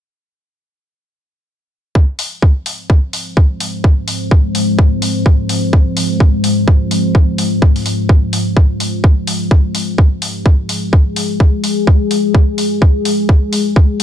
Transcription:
1.95 ambient pad G#3 F4 C5, kick
2.19 open hi-hat
2.42 kick
2.66 open hi-hat
2.90 kick
3.13 open hi-hat
3.37 kick
3.60 open hi-hat
3.84 kick
4.08 open hi-hat
4.31 kick
4.55 open hi-hat
4.79 kick
5.02 open hi-hat
5.26 kick
5.49 open hi-hat
5.73 kick
5.97 open hi-hat
6.20 kick
6.44 open hi-hat
6.68 kick
6.91 open hi-hat
7.15 kick
7.38 open hi-hat
7.62 kick
7.76 open hi-hat
7.86 open hi-hat
8.09 kick
8.33 open hi-hat
8.57 kick
8.80 open hi-hat
9.04 kick
9.27 open hi-hat
9.51 ambient pad G#4, kick
9.75 open hi-hat
9.98 kick
10.22 open hi-hat
10.46 kick
10.69 open hi-hat
10.93 kick
11.16 open hi-hat
11.40 kick
11.64 open hi-hat
11.87 kick
12.11 open hi-hat
12.35 kick
12.58 open hi-hat
12.82 kick
13.05 open hi-hat
13.29 kick
13.53 open hi-hat
13.76 kick
14.00 open hi-hat

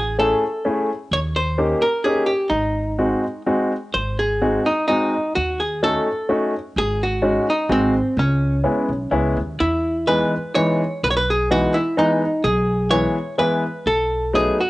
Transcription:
Already playing: upright bass A1, hollow-body jazz guitar G#4
0.19 upright piano A3 C#4 E4 G#4, hollow-body jazz guitar A4
0.65 upright piano A3 C#4 E4 G#4
1.11 upright bass D#2, hollow-body jazz guitar C#5
1.36 hollow-body jazz guitar C5
1.58 upright piano A#3 C#4 D#4 G4
1.82 hollow-body jazz guitar A#4
2.04 upright piano A#3 C#4 D#4 G4, hollow-body jazz guitar G#4
2.26 hollow-body jazz guitar G4
2.50 upright bass G#1, hollow-body jazz guitar D#4
2.98 upright piano G#3 C4 D#4 F#4
3.46 upright piano G#3 C4 D#4 F#4
3.94 upright bass G#1, hollow-body jazz guitar C5
4.19 hollow-body jazz guitar G#4
4.42 upright piano G#3 C4 D#4 F#4
4.66 hollow-body jazz guitar D#4
4.88 upright piano G#3 C4 D#4 F#4, hollow-body jazz guitar D#4
5.35 upright bass D#2, hollow-body jazz guitar F#4
5.60 hollow-body jazz guitar G#4
5.83 upright piano A3 C#4 D#4 F#4, hollow-body jazz guitar A4
6.29 upright piano A3 C#4 D#4 F#4
6.76 upright bass G#1, hollow-body jazz guitar G#4
7.03 hollow-body jazz guitar F#4
7.22 upright piano G#3 C#4 D#4 F#4
7.50 hollow-body jazz guitar D#4
7.69 upright bass G#1, upright piano G#3 C4 D#4 F#4, hollow-body jazz guitar C4
8.17 upright bass C#2, hollow-body jazz guitar C#4
8.64 upright piano G#3 B3 C#4 E4
8.89 upright bass B1
9.11 upright bass C#2, upright piano G#3 B3 C#4 E4
9.37 upright bass D#2
9.60 upright bass E2, hollow-body jazz guitar E4
10.07 upright piano E3 G#3 B3 D#4, hollow-body jazz guitar B4
10.55 upright piano E3 G#3 B3 D#4, hollow-body jazz guitar C#5
11.03 upright bass B1, hollow-body jazz guitar B4
11.10 hollow-body jazz guitar C#5
11.17 hollow-body jazz guitar B4
11.30 hollow-body jazz guitar G#4
11.51 upright piano E3 G#3 B3 D#4, hollow-body jazz guitar F#4
11.74 hollow-body jazz guitar E4
11.97 upright piano E3 G#3 B3 D#4, hollow-body jazz guitar D#4
12.44 upright bass B1, hollow-body jazz guitar G#4
12.90 upright piano E3 G#3 B3 E4, hollow-body jazz guitar C#5
13.38 upright piano E3 G#3 B3 E4, hollow-body jazz guitar B4
13.86 upright bass B1, hollow-body jazz guitar A4
14.33 upright piano F#3 A3 B3 D#4, hollow-body jazz guitar G#4
14.61 hollow-body jazz guitar F#4

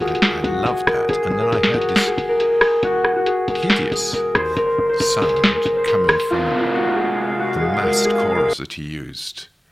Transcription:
Already playing: harp F#4 A#4 C5
0.00 808-style bass F1, harp G#4, kick, closed hi-hat
0.08 closed hi-hat
0.15 closed hi-hat
0.22 snare, closed hi-hat
0.44 808-style bass C2, harp F#4, kick, closed hi-hat
0.65 808-style bass F1, harp G#4, kick, closed hi-hat
0.87 808-style bass F1, harp A#4, kick, cross-stick, closed hi-hat
1.09 808-style bass F1, harp G#4, kick, closed hi-hat
1.31 808-style bass F1, kick
1.42 harp A#4
1.52 808-style bass F1, harp G#4, kick, closed hi-hat
1.63 snare
1.74 808-style bass F1, harp F#4, kick, closed hi-hat
1.81 closed hi-hat
1.89 closed hi-hat
1.96 snare, closed hi-hat
2.07 harp G#4
2.18 808-style bass F1, kick, closed hi-hat
2.29 harp A#4
2.40 harp G#4, closed hi-hat
2.61 cross-stick, open hi-hat
2.83 808-style bass D#1, harp F#4, kick, closed hi-hat
3.05 cross-stick
3.16 harp F#4
3.26 harp G#4, closed hi-hat
3.48 808-style bass D#1, harp A#4, kick, closed hi-hat
3.55 closed hi-hat
3.63 closed hi-hat
3.70 snare, closed hi-hat
3.91 808-style bass D#1, harp G#4, kick, closed hi-hat
4.13 808-style bass D#1, harp A#4, kick, closed hi-hat
4.35 808-style bass D#2, harp C5, kick, cross-stick, closed hi-hat
4.57 808-style bass F#1, harp A#4, kick, closed hi-hat
4.78 808-style bass F#1, kick
4.89 harp C5
5.00 808-style bass F#1, harp A#4, kick, closed hi-hat
5.22 808-style bass F#1, harp G#4, kick, closed hi-hat, open hi-hat
5.29 closed hi-hat
5.36 closed hi-hat
5.44 snare, closed hi-hat
5.54 harp A#4
5.65 808-style bass F#1, kick, closed hi-hat
5.76 harp C5
5.87 harp A#4, closed hi-hat
6.09 cross-stick, closed hi-hat, open hi-hat
6.20 closed hi-hat
6.30 analog synth pad C3 G#3 F5, harp F4, downlifter
6.63 harp F4
6.74 harp F#4
6.96 harp G#4
7.39 harp F#4
7.61 harp G#4
7.83 harp A#4
8.05 harp G#4
8.37 harp A#4
8.48 harp G#4

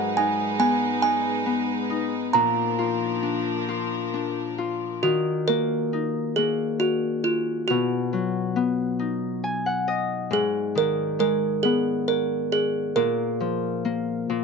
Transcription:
Already playing: harp G#2 F#4 A#4, string section G#3 D#4 B4, music box F#5
0.17 harp D#4, music box G#5
0.59 harp B3, music box G#5
1.02 harp D#4, music box G#5
1.46 harp B3
1.90 harp D#4
2.33 harp A#2, string section F3 D4 A#4, music box A#5
2.79 harp F4
3.23 harp D4
3.69 harp F4
4.14 harp D4
4.58 harp F4
5.03 harp D#3, music box F#4
5.48 harp A#3, music box A#4
5.93 harp D#4
6.36 harp A#3, music box G#4
6.80 music box F#4
7.24 music box F4
7.68 harp B2, music box F#4
8.13 harp F#3
8.56 harp B3
8.99 harp D#4
9.44 harp G#5
9.66 harp F#5
9.88 harp D#5
10.31 harp G#2, music box G#4
10.75 harp D#3, music box A#4
11.19 harp G#3, music box A#4
11.63 harp B3, music box G#4
12.08 music box A#4
12.52 music box G#4
12.96 harp A#2, music box A#4
13.40 harp F3
13.85 harp A#3
14.30 harp A#2

